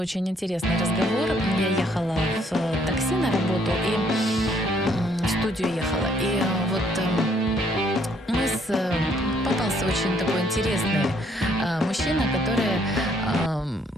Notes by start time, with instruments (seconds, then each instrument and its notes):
0.63 picked electric bass A1, distorted electric guitar A2 A3, kick, crash
1.01 picked electric bass A2, distorted electric guitar A3 A4, snare, crash
1.30 kick
1.38 picked electric bass A1, distorted electric guitar A2 A3, kick, crash
1.58 picked electric bass G2, distorted electric guitar G3 G4
1.77 picked electric bass A1, distorted electric guitar A2, snare, crash
2.16 picked electric bass A1, distorted electric guitar A2 A3, kick, crash
2.37 muted distorted electric guitar stroke
2.53 muted picked electric bass stroke, muted distorted electric guitar stroke, snare, crash
2.73 picked electric bass D#2, distorted electric guitar D#3 D#4, kick
2.84 kick
2.92 picked electric bass C2, distorted electric guitar C3 C4, kick, crash
3.30 picked electric bass A1, distorted electric guitar A2 A3, snare, crash
3.69 picked electric bass A1, distorted electric guitar A2 A3, kick, crash
4.08 picked electric bass A2, distorted electric guitar A3 A4, snare, crash
4.38 kick
4.46 picked electric bass A1, distorted electric guitar A2 A3, kick, crash
4.65 distorted electric guitar G3 G4
4.69 picked electric bass G2
4.85 picked electric bass A1, distorted electric guitar A2, snare, crash
5.23 picked electric bass A1, distorted electric guitar A2 A3, kick, crash
5.44 muted distorted electric guitar stroke
5.63 muted distorted electric guitar stroke, muted picked electric bass stroke, snare, crash
5.81 picked electric bass D#2, distorted electric guitar D#3 D#4, kick
5.92 kick
6.00 picked electric bass C2, distorted electric guitar C3 C4, kick, crash
6.40 picked electric bass A1, distorted electric guitar A2 A3, snare, crash
6.78 picked electric bass A1, distorted electric guitar A2 A3, kick, crash
7.17 picked electric bass A2, distorted electric guitar A3 A4, snare, crash
7.47 kick
7.56 picked electric bass A1, distorted electric guitar A2 A3, kick, crash
7.75 picked electric bass G2, distorted electric guitar G3 G4
7.95 picked electric bass A1, distorted electric guitar A2, snare, crash
8.33 picked electric bass A1, distorted electric guitar A2 A3, kick, crash
8.54 muted distorted electric guitar stroke
8.73 muted distorted electric guitar stroke, muted picked electric bass stroke, snare, crash
8.91 picked electric bass D#2, distorted electric guitar D#3 D#4, kick
9.02 kick
9.10 picked electric bass C2, distorted electric guitar C3 C4, kick, crash
9.48 picked electric bass A1, distorted electric guitar A2 A3, snare, crash
9.68 picked electric bass G1, distorted electric guitar G2 G3
9.88 picked electric bass A1, distorted electric guitar A2 A3, kick, crash
10.26 picked electric bass A2, distorted electric guitar A3 A4, snare, crash
10.56 kick
10.65 picked electric bass A1, distorted electric guitar A2 A3, kick, crash
10.84 picked electric bass G2, distorted electric guitar G3 G4
11.03 picked electric bass A1, distorted electric guitar A2, snare, crash
11.41 picked electric bass A1, distorted electric guitar A2 A3, kick, crash
11.61 muted distorted electric guitar stroke
11.80 muted picked electric bass stroke, muted distorted electric guitar stroke, snare, crash
11.99 picked electric bass D#2, distorted electric guitar D#3 D#4, kick
12.09 kick
12.17 picked electric bass C2, distorted electric guitar C3 C4, kick, crash
12.57 picked electric bass A1, distorted electric guitar A2 A3, snare, crash
12.76 picked electric bass G1, distorted electric guitar G2 G3
12.95 picked electric bass A1, distorted electric guitar A2 A3, kick, snare, crash
13.31 picked electric bass G1, distorted electric guitar G2 G3, snare, open hi-hat